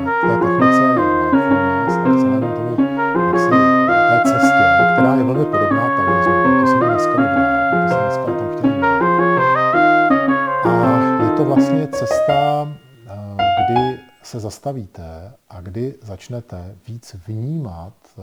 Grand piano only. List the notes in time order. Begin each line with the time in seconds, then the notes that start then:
0.23 F3 F4 G#4
0.41 F3 F4 G#4
0.59 C3 C4 C5
0.96 D#3 D#4 F4
1.32 C#3 C#4 C#5
1.50 C#3 C#4 C#5
1.87 F3 F4 G#4
2.05 C3 C4 C5
2.41 D#3 D#4 F4
2.78 C#3 C#4 C#5
3.15 F3 F4 G#4
3.33 F3 F4 G#4
3.51 C3 C4 C5
3.87 D#3 D#4 F4
4.24 C#3 C#4 C#5
4.43 C#3 C#4 C#5
4.79 F3 F4 G#4
4.97 C3 C4 C5
5.34 D#3 D#4 F4
5.70 C#3 C#4 C#5
6.07 F3 F4 G#4
6.26 F3 F4 G#4
6.44 C3 C4 C5
6.80 D#3 D#4 F4
7.17 C#3 C#4 C#5
7.36 C#3 C#4 C#5
7.72 F3 F4 G#4
7.90 C3 C4 C5
8.27 D#3 D#4 F4
8.63 C#3 C#4 C#5
9.00 F3 F4 G#4
9.18 F3 F4 G#4
9.36 C3 C4 C5
9.73 D#3 D#4 F4
10.10 C#3 C#4 C#5
10.28 C#3 C#4 C#5
10.65 F3 F4 G#4
10.83 C3 C4 C5
11.19 D#3 D#4 F4
11.56 C#3 C#4 C#5
11.93 C#5
12.11 D#5
12.29 F5
13.39 F5
13.57 F#5
13.76 G#5